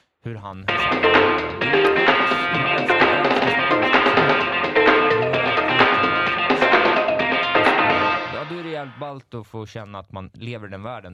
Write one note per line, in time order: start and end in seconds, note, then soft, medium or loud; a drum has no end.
0.69 0.97 F1 loud
0.69 0.74 F3 medium
0.69 kick loud
0.69 closed hi-hat soft
0.69 closed hi-hat medium
0.80 0.86 F3 loud
0.91 snare soft
0.91 closed hi-hat medium
0.91 high conga loud
1.03 1.32 F1 loud
1.03 1.13 C4 medium
1.03 1.11 D#4 medium
1.03 1.11 F4 medium
1.03 1.11 A4 medium
1.03 1.11 C5 medium
1.03 closed hi-hat soft
1.14 1.26 F3 medium
1.14 1.22 D#4 medium
1.14 1.22 F4 medium
1.14 1.22 A4 medium
1.14 1.23 A4 medium
1.14 1.22 C5 medium
1.14 snare loud
1.14 clap loud
1.14 closed hi-hat medium
1.14 closed hi-hat soft
1.27 1.32 F3 medium
1.27 high conga medium
1.38 closed hi-hat medium
1.50 1.78 F1 loud
1.50 closed hi-hat soft
1.61 1.71 A#3 medium
1.61 kick loud
1.61 closed hi-hat soft
1.61 closed hi-hat medium
1.61 high conga medium
1.73 1.82 F3 loud
1.73 1.81 G4 medium
1.73 snare medium
1.73 closed hi-hat soft
1.84 1.92 F1 loud
1.84 1.92 D#4 medium
1.84 1.92 F4 medium
1.84 1.92 G4 medium
1.84 1.92 A4 medium
1.84 1.92 D#5 loud
1.84 closed hi-hat medium
1.96 2.06 C4 medium
1.96 snare soft
1.96 closed hi-hat soft
1.96 high conga medium
2.08 2.53 F3 medium
2.08 snare loud
2.08 clap loud
2.08 closed hi-hat soft
2.08 closed hi-hat medium
2.19 2.48 C2 medium
2.19 snare soft
2.19 low conga medium
2.31 kick loud
2.31 closed hi-hat medium
2.31 high conga medium
2.43 closed hi-hat soft
2.54 2.83 F1 loud
2.54 2.60 F3 medium
2.54 kick loud
2.54 closed hi-hat soft
2.54 closed hi-hat medium
2.66 2.72 F3 loud
2.78 closed hi-hat medium
2.78 high conga medium
2.89 3.18 F1 loud
2.89 2.98 C4 medium
2.89 2.97 D#4 medium
2.89 2.97 F4 medium
2.89 2.97 A4 medium
2.89 2.97 C5 medium
2.89 closed hi-hat soft
3.01 3.12 F3 medium
3.01 3.08 D#4 medium
3.01 3.08 F4 medium
3.01 3.09 F4 medium
3.01 3.08 A4 medium
3.01 3.08 C5 loud
3.01 snare loud
3.01 clap loud
3.01 closed hi-hat soft
3.01 closed hi-hat medium
3.13 3.18 F3 medium
3.13 high conga medium
3.25 snare medium
3.25 closed hi-hat medium
3.31 snare medium
3.31 closed hi-hat medium
3.36 3.64 F1 loud
3.36 snare medium
3.36 closed hi-hat medium
3.36 closed hi-hat soft
3.36 low conga medium
3.42 snare medium
3.42 closed hi-hat medium
3.47 3.57 A#3 medium
3.47 kick loud
3.47 closed hi-hat medium
3.47 closed hi-hat soft
3.47 high conga medium
3.59 3.68 F3 loud
3.59 closed hi-hat soft
3.70 3.79 F1 loud
3.70 3.83 D#4 medium
3.70 3.83 F4 medium
3.70 3.83 A4 medium
3.70 3.83 C5 loud
3.70 closed hi-hat medium
3.83 3.92 C4 medium
3.83 snare soft
3.83 closed hi-hat soft
3.83 high conga medium
3.93 4.39 F3 medium
3.93 snare loud
3.93 clap loud
3.93 closed hi-hat medium
3.93 closed hi-hat soft
4.06 4.34 C2 medium
4.06 snare loud
4.06 closed hi-hat medium
4.06 low conga medium
4.17 4.25 D#4 medium
4.17 4.25 F4 medium
4.17 4.25 A4 medium
4.17 4.25 C5 loud
4.17 snare loud
4.17 closed hi-hat medium
4.17 high conga loud
4.29 snare loud
4.29 closed hi-hat medium
4.29 closed hi-hat soft
4.29 low conga medium
4.40 4.69 F1 loud
4.40 4.46 F3 medium
4.40 kick loud
4.40 closed hi-hat medium
4.40 closed hi-hat soft
4.53 4.58 F3 loud
4.63 snare soft
4.63 closed hi-hat medium
4.63 high conga loud
4.75 5.04 F1 loud
4.75 4.85 C4 medium
4.75 4.83 D#4 medium
4.75 4.83 F4 medium
4.75 4.83 A4 medium
4.75 4.83 C5 medium
4.75 closed hi-hat soft
4.87 4.98 F3 medium
4.87 4.95 D#4 medium
4.87 4.95 F4 medium
4.87 4.95 A4 medium
4.87 4.95 C5 loud
4.87 snare loud
4.87 clap loud
4.87 closed hi-hat soft
4.87 closed hi-hat medium
4.99 5.05 F3 medium
4.99 high conga medium
5.10 5.20 A4 medium
5.10 closed hi-hat medium
5.22 5.51 F1 loud
5.22 5.29 D#5 medium
5.22 closed hi-hat soft
5.33 5.43 A#3 medium
5.33 5.41 D#5 medium
5.33 kick loud
5.33 closed hi-hat soft
5.33 closed hi-hat medium
5.33 high conga medium
5.45 5.54 F3 loud
5.45 snare medium
5.45 closed hi-hat soft
5.57 5.65 F1 loud
5.57 5.64 D#4 medium
5.57 5.64 F4 medium
5.57 5.64 A4 medium
5.57 5.64 D#5 loud
5.57 closed hi-hat medium
5.69 5.78 C4 medium
5.69 snare soft
5.69 closed hi-hat soft
5.69 high conga medium
5.80 6.25 F3 medium
5.80 snare loud
5.80 clap loud
5.80 closed hi-hat soft
5.80 closed hi-hat medium
5.92 6.20 C2 medium
5.92 snare soft
5.92 low conga medium
6.03 kick loud
6.03 closed hi-hat medium
6.03 high conga loud
6.16 closed hi-hat soft
6.26 6.55 F1 loud
6.26 6.33 F3 medium
6.26 kick loud
6.26 closed hi-hat medium
6.26 closed hi-hat soft
6.39 6.44 F3 loud
6.50 snare loud
6.50 closed hi-hat medium
6.50 high conga loud
6.62 6.90 F1 loud
6.62 6.71 C4 medium
6.62 6.69 D#4 medium
6.62 6.69 F4 medium
6.62 6.69 A4 medium
6.62 6.69 C5 medium
6.62 snare loud
6.62 closed hi-hat soft
6.62 closed hi-hat medium
6.73 6.84 F3 medium
6.73 6.80 D#4 medium
6.73 6.81 F4 medium
6.73 6.80 A4 medium
6.73 6.80 C5 medium
6.73 snare loud
6.73 clap loud
6.73 closed hi-hat medium
6.73 closed hi-hat soft
6.85 6.90 F3 medium
6.85 snare loud
6.85 closed hi-hat medium
6.85 high conga medium
6.96 7.04 D#5 medium
6.96 snare soft
6.96 closed hi-hat medium
7.08 7.37 F1 loud
7.08 7.16 D#5 medium
7.08 closed hi-hat soft
7.08 low conga medium
7.19 7.29 A#3 medium
7.19 kick loud
7.19 closed hi-hat medium
7.19 closed hi-hat soft
7.19 high conga medium
7.32 7.41 F3 loud
7.32 snare medium
7.32 closed hi-hat soft
7.43 7.71 F1 medium
7.43 7.54 F4 loud
7.43 closed hi-hat medium
7.55 7.65 F3 loud
7.55 7.62 D#4 loud
7.55 7.62 F4 medium
7.55 7.62 A4 medium
7.55 7.62 C5 loud
7.55 snare soft
7.55 closed hi-hat soft
7.55 high conga medium
7.66 7.72 D#3 medium
7.66 snare loud
7.66 clap loud
7.66 closed hi-hat soft
7.66 closed hi-hat medium
7.78 7.89 C2 loud
7.78 7.88 A3 medium
7.78 7.88 D#4 medium
7.78 7.88 F4 medium
7.78 7.88 A4 medium
7.78 7.89 D#5 loud
7.78 closed hi-hat soft
7.78 low conga medium
7.89 8.11 F1 medium
7.89 8.11 F3 medium
7.89 8.07 D#4 medium
7.89 8.07 F4 medium
7.89 8.07 A4 medium
7.89 8.07 C5 medium
7.89 kick loud
7.89 crash medium
7.89 high conga loud
8.02 low conga medium